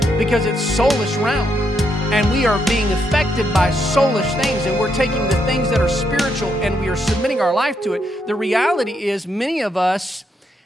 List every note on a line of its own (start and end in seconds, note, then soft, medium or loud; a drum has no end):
0.00 0.41 G#1 medium
0.00 1.79 D#3 medium
0.00 0.46 G#3 medium
0.00 0.11 C#4 soft
0.00 0.68 F#4 medium
0.00 3.51 G#4 medium
0.00 3.51 F#5 medium
0.00 7.04 C6 medium
0.00 1.77 D#6 medium
0.00 kick loud
0.00 closed hi-hat medium
0.07 0.95 A#4 medium
0.25 0.90 C4 medium
0.47 1.34 G#3 medium
0.68 0.88 G#1 medium
0.68 1.12 F#4 medium
0.90 1.29 G#1 medium
0.90 1.57 C4 medium
0.90 2.68 G#4 medium
0.90 snare medium
0.90 closed hi-hat medium
1.13 1.79 F#4 medium
1.35 1.73 G#1 medium
1.35 2.22 G#3 medium
1.57 2.01 C4 medium
1.79 2.17 G#1 medium
1.79 3.56 D#3 medium
1.79 2.45 F#4 medium
1.79 3.54 F6 medium
1.79 kick medium
1.79 closed hi-hat medium
2.01 2.68 C4 medium
2.23 2.62 G#1 medium
2.23 3.11 G#3 medium
2.23 kick medium
2.46 2.89 F#4 medium
2.67 3.06 G#1 loud
2.67 3.34 C4 medium
2.67 snare loud
2.67 closed hi-hat medium
2.90 3.56 F#4 medium
3.11 3.50 G#1 medium
3.11 3.65 G#3 medium
3.11 kick medium
3.34 3.78 C4 medium
3.56 3.94 F1 loud
3.56 5.31 D#3 medium
3.56 4.20 F4 medium
3.56 7.05 A4 medium
3.56 4.40 D#5 loud
3.56 7.05 F5 medium
3.56 7.05 D#6 medium
3.56 kick loud
3.56 closed hi-hat medium
3.78 4.43 C4 soft
4.00 4.87 A3 medium
4.21 4.41 F1 medium
4.21 4.64 F4 medium
4.43 4.82 F1 medium
4.43 5.09 C4 medium
4.43 5.14 C5 loud
4.43 snare medium
4.43 closed hi-hat medium
4.65 5.31 F4 medium
4.87 5.26 F1 medium
4.87 5.74 A3 medium
5.09 5.53 C4 medium
5.09 5.36 C#5 medium
5.31 5.70 F1 medium
5.31 7.17 D#3 medium
5.31 5.97 F4 medium
5.31 6.02 C5 loud
5.31 kick medium
5.31 closed hi-hat medium
5.53 6.19 C4 medium
5.75 6.15 F1 medium
5.75 6.62 A3 medium
5.75 kick medium
5.98 6.40 F4 medium
5.98 6.25 A#4 medium
6.19 6.59 F1 medium
6.19 6.85 C4 medium
6.19 snare loud
6.19 closed hi-hat medium
6.23 7.12 A4 medium
6.41 7.16 F4 medium
6.63 7.02 F1 medium
6.63 7.17 A3 medium
6.86 7.17 C4 soft
7.08 7.79 C5 loud
7.08 kick medium
7.08 snare medium
7.77 8.01 G#4 medium
7.99 8.66 F#4 medium
8.65 8.88 G#4 medium
8.87 9.02 A#4 medium